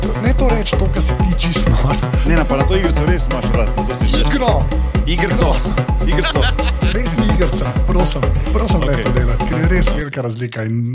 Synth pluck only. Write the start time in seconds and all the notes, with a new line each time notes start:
0.15 B2
0.49 D3
0.73 D3
1.09 B2
1.43 E3
1.67 E3
1.79 B2
2.03 B2
2.37 E3
2.49 B3
2.60 B3
2.73 E3
2.84 E4
2.96 D3
3.31 E3
3.43 B2
3.54 E3
3.67 B2
3.90 B2
4.24 D3
4.48 D3
5.18 E3
5.31 B2
5.42 E3
5.54 B2
5.78 B2
6.12 D3
6.36 D3
7.06 E3
7.18 B2
7.29 E3
7.42 B2
7.65 B2
8.00 D3
8.23 D3
8.93 E3
9.06 B2
9.17 E3
9.29 B2
9.53 B2
9.87 G3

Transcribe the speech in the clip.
to, ne to reči, to, kar si ti čist nor. Ne, ne, pa na to igrico res imaš rad. Na to si že Igro! Igrico. Igrico. Res ni igrica, prosim, prosim okay. ne to delati, ker je res okay. velika razlika in